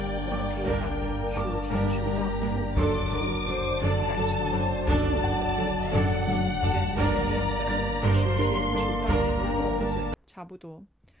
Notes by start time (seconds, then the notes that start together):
Already playing: G1 D3 G3 A#3 D4 A#4 D5 G5 C6
0.30 G1 G2 A#3 D4 A#4 D6
0.66 G1 G2 G3 D4 A#4 G5, taiko
1.00 G1 G2 A#3 D4 A#4
1.36 G1 G2 A#3 D4 A#4 A5 D6
1.71 G1 G2 G3 D4 G4 A#4 A#5
2.06 G1 G2 G3 D4 A#4
2.42 G1 G2 A#3 D4 A#4
2.76 F#1 F#2 D3 F#3 D4 A4 D5 A5 C6 D6, taiko
3.11 F#1 F#2 F#3 D4 F#4 A#4
3.47 F#1 F#2 F#3 D4 A4 C5
3.81 F#1 F#2 D3 D4 A4 D5 A5
4.17 F#1 F#2 F#3 A3 D4 A4
4.52 F#1 F#2 F#3 D4 A4 C5
4.87 F#1 F#2 D3 D4 A4 D5 A5, taiko
5.22 F#1 F#2 F#3 A3 D4 F#5
5.57 F#1 F#2 F#3 D4 A4
5.92 F#1 F#2 D3 D4 A4 D5 F#5, taiko low-mid
6.27 F#1 F#2 F#3 A3 D4 A4, taiko high
6.62 F#1 F#2 F#3 D4 A4 A5, taiko low
6.97 G1 G2 D3 G3 A#3 D4 A#4 D5 A#5, taiko
7.33 G1 G2 A#3 D4 A#4
7.67 G1 G2 A#3 D4 A#4 A6
8.03 G1 G2 G3 D4 A#4 C5 C6
8.38 G1 G2 G3 D4 A#4
8.73 G1 G2 A#3 D4 A4
9.08 G1 G2 G3 D4 A#4 A#5, taiko
9.43 G1 G2 A#3 D4 A#4 G5
9.78 G1 G2 A#3 D4 A#4 A5